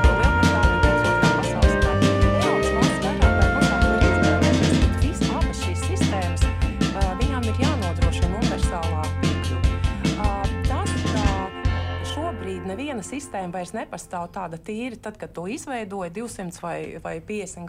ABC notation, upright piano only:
X:1
M:4/4
L:1/8
Q:1/4=149
K:Fmix
V:1 name="Upright piano"
[DFAB] [DFAB] [DFAB] [DFAc] [DFAB] [DFAc] [DFAB] [DFAc] | [DEGc] [DEGc] [DEGc] [DEGc] [DEGA] [DEGc] [DEGc] [DEGd] | [EFAc] [EFAc] [EFAc] [EFAc] [EFAc] [EFAd] [EFAd] [EFAc] | z8 |
z8 | z8 | z8 | z8 |
z8 |]